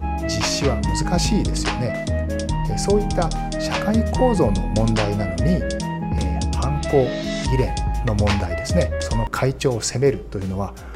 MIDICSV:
0, 0, Header, 1, 7, 480
1, 0, Start_track
1, 0, Key_signature, 5, "minor"
1, 0, Tempo, 413793
1, 969, Time_signature, 4, 2, 24, 8
1, 10753, End_track
2, 0, Start_track
2, 0, Title_t, "Flute"
2, 0, Program_c, 0, 73
2, 0, Note_on_c, 0, 80, 86
2, 224, Note_off_c, 0, 80, 0
2, 253, Note_on_c, 0, 76, 86
2, 471, Note_off_c, 0, 76, 0
2, 487, Note_on_c, 0, 75, 81
2, 708, Note_off_c, 0, 75, 0
2, 730, Note_on_c, 0, 76, 84
2, 949, Note_off_c, 0, 76, 0
2, 966, Note_on_c, 0, 82, 107
2, 1187, Note_off_c, 0, 82, 0
2, 1208, Note_on_c, 0, 80, 78
2, 1607, Note_off_c, 0, 80, 0
2, 1934, Note_on_c, 0, 80, 92
2, 2151, Note_off_c, 0, 80, 0
2, 2170, Note_on_c, 0, 76, 90
2, 2389, Note_off_c, 0, 76, 0
2, 2407, Note_on_c, 0, 75, 95
2, 2628, Note_off_c, 0, 75, 0
2, 2648, Note_on_c, 0, 73, 75
2, 2868, Note_off_c, 0, 73, 0
2, 2886, Note_on_c, 0, 82, 94
2, 3107, Note_off_c, 0, 82, 0
2, 3128, Note_on_c, 0, 79, 76
2, 3805, Note_off_c, 0, 79, 0
2, 3850, Note_on_c, 0, 79, 95
2, 4069, Note_off_c, 0, 79, 0
2, 4083, Note_on_c, 0, 75, 91
2, 4305, Note_off_c, 0, 75, 0
2, 4327, Note_on_c, 0, 73, 85
2, 4548, Note_off_c, 0, 73, 0
2, 4563, Note_on_c, 0, 75, 85
2, 4785, Note_off_c, 0, 75, 0
2, 4804, Note_on_c, 0, 82, 118
2, 5026, Note_off_c, 0, 82, 0
2, 5050, Note_on_c, 0, 80, 83
2, 5726, Note_off_c, 0, 80, 0
2, 5768, Note_on_c, 0, 80, 85
2, 5988, Note_off_c, 0, 80, 0
2, 6005, Note_on_c, 0, 76, 88
2, 6226, Note_off_c, 0, 76, 0
2, 6244, Note_on_c, 0, 75, 99
2, 6466, Note_off_c, 0, 75, 0
2, 6490, Note_on_c, 0, 73, 85
2, 6709, Note_off_c, 0, 73, 0
2, 6734, Note_on_c, 0, 82, 85
2, 6951, Note_off_c, 0, 82, 0
2, 6968, Note_on_c, 0, 80, 78
2, 7645, Note_off_c, 0, 80, 0
2, 7679, Note_on_c, 0, 80, 88
2, 7903, Note_off_c, 0, 80, 0
2, 7933, Note_on_c, 0, 76, 87
2, 8151, Note_off_c, 0, 76, 0
2, 8167, Note_on_c, 0, 75, 83
2, 8387, Note_off_c, 0, 75, 0
2, 8409, Note_on_c, 0, 76, 86
2, 8629, Note_off_c, 0, 76, 0
2, 8644, Note_on_c, 0, 82, 109
2, 8866, Note_off_c, 0, 82, 0
2, 8887, Note_on_c, 0, 80, 81
2, 9309, Note_off_c, 0, 80, 0
2, 9613, Note_on_c, 0, 80, 94
2, 9831, Note_off_c, 0, 80, 0
2, 9850, Note_on_c, 0, 76, 91
2, 10069, Note_off_c, 0, 76, 0
2, 10087, Note_on_c, 0, 75, 101
2, 10307, Note_off_c, 0, 75, 0
2, 10327, Note_on_c, 0, 73, 76
2, 10548, Note_off_c, 0, 73, 0
2, 10566, Note_on_c, 0, 82, 96
2, 10753, Note_off_c, 0, 82, 0
2, 10753, End_track
3, 0, Start_track
3, 0, Title_t, "Synth keys"
3, 0, Program_c, 1, 88
3, 0, Control_c, 1, 64, 127
3, 0, Note_on_c, 1, 52, 92
3, 0, Note_on_c, 1, 56, 72
3, 0, Note_on_c, 1, 61, 84
3, 0, Note_on_c, 1, 64, 80
3, 8, Note_on_c, 1, 76, 89
3, 233, Note_off_c, 1, 64, 0
3, 247, Note_on_c, 1, 64, 90
3, 248, Note_off_c, 1, 52, 0
3, 474, Note_off_c, 1, 61, 0
3, 488, Note_on_c, 1, 61, 95
3, 490, Note_off_c, 1, 56, 0
3, 727, Note_on_c, 1, 56, 81
3, 967, Note_off_c, 1, 56, 0
3, 967, Note_on_c, 1, 51, 97
3, 968, Note_off_c, 1, 61, 0
3, 968, Note_off_c, 1, 64, 0
3, 968, Note_off_c, 1, 76, 0
3, 985, Control_c, 1, 64, 0
3, 1194, Control_c, 1, 64, 127
3, 1207, Note_on_c, 1, 56, 81
3, 1443, Note_on_c, 1, 59, 88
3, 1689, Note_on_c, 1, 63, 89
3, 1925, Note_on_c, 1, 75, 89
3, 2153, Note_off_c, 1, 63, 0
3, 2167, Note_off_c, 1, 51, 0
3, 2167, Note_on_c, 1, 63, 84
3, 2394, Note_off_c, 1, 59, 0
3, 2408, Note_off_c, 1, 56, 0
3, 2408, Note_on_c, 1, 59, 82
3, 2649, Note_on_c, 1, 56, 78
3, 2887, Note_off_c, 1, 75, 0
3, 2888, Note_off_c, 1, 56, 0
3, 2888, Note_off_c, 1, 59, 0
3, 2888, Note_off_c, 1, 63, 0
3, 2890, Note_on_c, 1, 51, 97
3, 2903, Control_c, 1, 64, 0
3, 3107, Control_c, 1, 64, 127
3, 3128, Note_on_c, 1, 55, 77
3, 3370, Note_on_c, 1, 58, 89
3, 3603, Note_on_c, 1, 63, 84
3, 3849, Note_on_c, 1, 75, 93
3, 4075, Note_off_c, 1, 63, 0
3, 4089, Note_off_c, 1, 51, 0
3, 4089, Note_on_c, 1, 63, 90
3, 4310, Note_off_c, 1, 58, 0
3, 4324, Note_on_c, 1, 58, 86
3, 4328, Note_off_c, 1, 55, 0
3, 4568, Note_on_c, 1, 55, 84
3, 4806, Note_off_c, 1, 58, 0
3, 4807, Note_on_c, 1, 52, 90
3, 4808, Note_off_c, 1, 55, 0
3, 4808, Note_off_c, 1, 63, 0
3, 4809, Note_off_c, 1, 75, 0
3, 4824, Control_c, 1, 64, 0
3, 5046, Note_on_c, 1, 56, 76
3, 5061, Control_c, 1, 64, 127
3, 5290, Note_on_c, 1, 59, 86
3, 5530, Note_on_c, 1, 64, 89
3, 5768, Note_on_c, 1, 76, 97
3, 5998, Note_off_c, 1, 64, 0
3, 6007, Note_off_c, 1, 52, 0
3, 6012, Note_on_c, 1, 64, 88
3, 6235, Note_off_c, 1, 59, 0
3, 6247, Note_off_c, 1, 56, 0
3, 6249, Note_on_c, 1, 59, 88
3, 6488, Note_on_c, 1, 56, 74
3, 6728, Note_off_c, 1, 56, 0
3, 6728, Note_off_c, 1, 59, 0
3, 6728, Note_off_c, 1, 76, 0
3, 6729, Note_on_c, 1, 52, 94
3, 6730, Note_off_c, 1, 64, 0
3, 6741, Control_c, 1, 64, 0
3, 6965, Control_c, 1, 64, 127
3, 6971, Note_on_c, 1, 56, 77
3, 7209, Note_on_c, 1, 61, 85
3, 7451, Note_on_c, 1, 64, 83
3, 7687, Note_on_c, 1, 76, 96
3, 7913, Note_off_c, 1, 64, 0
3, 7927, Note_on_c, 1, 64, 90
3, 7928, Note_off_c, 1, 52, 0
3, 8153, Note_off_c, 1, 61, 0
3, 8167, Note_on_c, 1, 61, 94
3, 8170, Note_off_c, 1, 56, 0
3, 8407, Note_on_c, 1, 56, 83
3, 8647, Note_off_c, 1, 56, 0
3, 8647, Note_off_c, 1, 76, 0
3, 8648, Note_off_c, 1, 61, 0
3, 8648, Note_off_c, 1, 64, 0
3, 8661, Control_c, 1, 64, 0
3, 8844, Control_c, 1, 64, 127
3, 10583, Control_c, 1, 64, 0
3, 10753, End_track
4, 0, Start_track
4, 0, Title_t, "808-style bass"
4, 0, Program_c, 2, 38
4, 0, Note_on_c, 2, 37, 106
4, 694, Note_off_c, 2, 37, 0
4, 728, Note_on_c, 2, 37, 104
4, 958, Note_off_c, 2, 37, 0
4, 968, Note_on_c, 2, 32, 117
4, 1320, Note_off_c, 2, 32, 0
4, 1335, Note_on_c, 2, 32, 101
4, 1441, Note_off_c, 2, 32, 0
4, 1448, Note_on_c, 2, 32, 110
4, 1678, Note_off_c, 2, 32, 0
4, 1688, Note_on_c, 2, 32, 109
4, 2054, Note_on_c, 2, 51, 97
4, 2072, Note_off_c, 2, 32, 0
4, 2390, Note_off_c, 2, 51, 0
4, 2408, Note_on_c, 2, 39, 109
4, 2869, Note_off_c, 2, 39, 0
4, 2888, Note_on_c, 2, 27, 117
4, 3349, Note_off_c, 2, 27, 0
4, 3368, Note_on_c, 2, 27, 111
4, 3598, Note_off_c, 2, 27, 0
4, 3607, Note_on_c, 2, 25, 104
4, 3730, Note_off_c, 2, 25, 0
4, 3735, Note_on_c, 2, 27, 110
4, 4215, Note_on_c, 2, 39, 97
4, 4233, Note_off_c, 2, 27, 0
4, 4550, Note_off_c, 2, 39, 0
4, 4568, Note_on_c, 2, 39, 106
4, 4798, Note_off_c, 2, 39, 0
4, 4808, Note_on_c, 2, 28, 109
4, 5048, Note_on_c, 2, 47, 95
4, 5065, Note_off_c, 2, 28, 0
4, 5169, Note_off_c, 2, 47, 0
4, 5175, Note_on_c, 2, 28, 104
4, 5281, Note_off_c, 2, 28, 0
4, 5288, Note_on_c, 2, 28, 110
4, 5518, Note_off_c, 2, 28, 0
4, 5527, Note_on_c, 2, 28, 106
4, 6219, Note_off_c, 2, 28, 0
4, 6247, Note_on_c, 2, 35, 111
4, 6709, Note_off_c, 2, 35, 0
4, 7095, Note_on_c, 2, 37, 107
4, 7201, Note_off_c, 2, 37, 0
4, 7208, Note_on_c, 2, 37, 110
4, 7438, Note_off_c, 2, 37, 0
4, 7447, Note_on_c, 2, 37, 110
4, 7570, Note_off_c, 2, 37, 0
4, 7575, Note_on_c, 2, 37, 106
4, 8144, Note_off_c, 2, 37, 0
4, 8648, Note_on_c, 2, 32, 118
4, 9001, Note_off_c, 2, 32, 0
4, 9015, Note_on_c, 2, 32, 101
4, 9121, Note_off_c, 2, 32, 0
4, 9128, Note_on_c, 2, 32, 110
4, 9368, Note_on_c, 2, 34, 103
4, 9385, Note_off_c, 2, 32, 0
4, 9489, Note_off_c, 2, 34, 0
4, 9495, Note_on_c, 2, 39, 112
4, 9975, Note_on_c, 2, 51, 99
4, 9993, Note_off_c, 2, 39, 0
4, 10082, Note_off_c, 2, 51, 0
4, 10088, Note_on_c, 2, 39, 110
4, 10549, Note_off_c, 2, 39, 0
4, 10568, Note_on_c, 2, 27, 118
4, 10753, Note_off_c, 2, 27, 0
4, 10753, End_track
5, 0, Start_track
5, 0, Title_t, "Impact"
5, 0, Program_c, 3, 103
5, 8648, Note_on_c, 3, 60, 93
5, 10568, Note_off_c, 3, 60, 0
5, 10753, End_track
6, 0, Start_track
6, 0, Title_t, "Reverse cymbal"
6, 0, Program_c, 4, 119
6, 7688, Note_on_c, 4, 60, 86
6, 8648, Note_off_c, 4, 60, 0
6, 10753, End_track
7, 0, Start_track
7, 0, Title_t, "Drums"
7, 487, Note_on_c, 9, 39, 110
7, 603, Note_off_c, 9, 39, 0
7, 727, Note_on_c, 9, 39, 72
7, 843, Note_off_c, 9, 39, 0
7, 968, Note_on_c, 9, 42, 76
7, 1084, Note_off_c, 9, 42, 0
7, 1443, Note_on_c, 9, 42, 79
7, 1559, Note_off_c, 9, 42, 0
7, 1682, Note_on_c, 9, 42, 83
7, 1798, Note_off_c, 9, 42, 0
7, 1815, Note_on_c, 9, 42, 78
7, 1924, Note_off_c, 9, 42, 0
7, 1924, Note_on_c, 9, 42, 76
7, 1928, Note_on_c, 9, 39, 113
7, 2040, Note_off_c, 9, 42, 0
7, 2044, Note_off_c, 9, 39, 0
7, 2401, Note_on_c, 9, 42, 72
7, 2517, Note_off_c, 9, 42, 0
7, 2777, Note_on_c, 9, 42, 79
7, 2888, Note_off_c, 9, 42, 0
7, 2888, Note_on_c, 9, 42, 78
7, 3004, Note_off_c, 9, 42, 0
7, 3363, Note_on_c, 9, 42, 79
7, 3479, Note_off_c, 9, 42, 0
7, 3602, Note_on_c, 9, 42, 84
7, 3718, Note_off_c, 9, 42, 0
7, 3735, Note_on_c, 9, 42, 80
7, 3843, Note_off_c, 9, 42, 0
7, 3843, Note_on_c, 9, 42, 85
7, 3959, Note_off_c, 9, 42, 0
7, 4085, Note_on_c, 9, 42, 74
7, 4201, Note_off_c, 9, 42, 0
7, 4328, Note_on_c, 9, 39, 109
7, 4444, Note_off_c, 9, 39, 0
7, 4573, Note_on_c, 9, 42, 69
7, 4689, Note_off_c, 9, 42, 0
7, 4808, Note_on_c, 9, 42, 77
7, 4924, Note_off_c, 9, 42, 0
7, 5283, Note_on_c, 9, 42, 79
7, 5399, Note_off_c, 9, 42, 0
7, 5522, Note_on_c, 9, 42, 84
7, 5638, Note_off_c, 9, 42, 0
7, 5655, Note_on_c, 9, 42, 78
7, 5764, Note_off_c, 9, 42, 0
7, 5764, Note_on_c, 9, 42, 77
7, 5768, Note_on_c, 9, 39, 118
7, 5880, Note_off_c, 9, 42, 0
7, 5884, Note_off_c, 9, 39, 0
7, 6241, Note_on_c, 9, 42, 71
7, 6357, Note_off_c, 9, 42, 0
7, 6617, Note_on_c, 9, 42, 81
7, 6728, Note_off_c, 9, 42, 0
7, 6728, Note_on_c, 9, 42, 81
7, 6844, Note_off_c, 9, 42, 0
7, 7203, Note_on_c, 9, 42, 77
7, 7319, Note_off_c, 9, 42, 0
7, 7441, Note_on_c, 9, 42, 88
7, 7557, Note_off_c, 9, 42, 0
7, 7575, Note_on_c, 9, 42, 81
7, 7683, Note_off_c, 9, 42, 0
7, 7683, Note_on_c, 9, 42, 85
7, 7799, Note_off_c, 9, 42, 0
7, 7925, Note_on_c, 9, 42, 74
7, 8041, Note_off_c, 9, 42, 0
7, 8648, Note_on_c, 9, 42, 79
7, 8764, Note_off_c, 9, 42, 0
7, 9014, Note_on_c, 9, 42, 78
7, 9130, Note_off_c, 9, 42, 0
7, 9367, Note_on_c, 9, 37, 99
7, 9483, Note_off_c, 9, 37, 0
7, 9496, Note_on_c, 9, 42, 79
7, 9608, Note_on_c, 9, 39, 115
7, 9612, Note_off_c, 9, 42, 0
7, 9724, Note_off_c, 9, 39, 0
7, 10081, Note_on_c, 9, 42, 72
7, 10197, Note_off_c, 9, 42, 0
7, 10222, Note_on_c, 9, 42, 79
7, 10338, Note_off_c, 9, 42, 0
7, 10458, Note_on_c, 9, 42, 82
7, 10568, Note_off_c, 9, 42, 0
7, 10568, Note_on_c, 9, 42, 78
7, 10684, Note_off_c, 9, 42, 0
7, 10753, End_track
0, 0, End_of_file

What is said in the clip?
実施は難しいですよね。そういった社会構造の問題なのに、えー、犯行議連の問題ですねその会長を責めるというのは